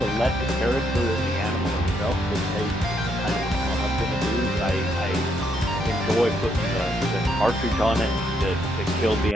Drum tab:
CC |x-x-x-x-x-x-----|x-x-x-x-x-x-x-x-|x-x-x-x-x-x-x-x-|x-x-x-x-x-x-x-x-|
SD |----o-------o-o-|----o-------o---|----o-------o---|----o------oo---|
FT |---------------o|----------------|----------------|----------------|
BD |--o-----o-------|o-o----oo-----o-|--o----oo-------|o-o----oo-----o-|

CC |x-x-x-x-x-x-x---|
SD |----o-------o-o-|
FT |---------------o|
BD |--o-----o-------|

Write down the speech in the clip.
of let the character of the animal itself dictate what kind of a mount I'm going to do, but I I enjoy putting the the cartridge on it that that killed the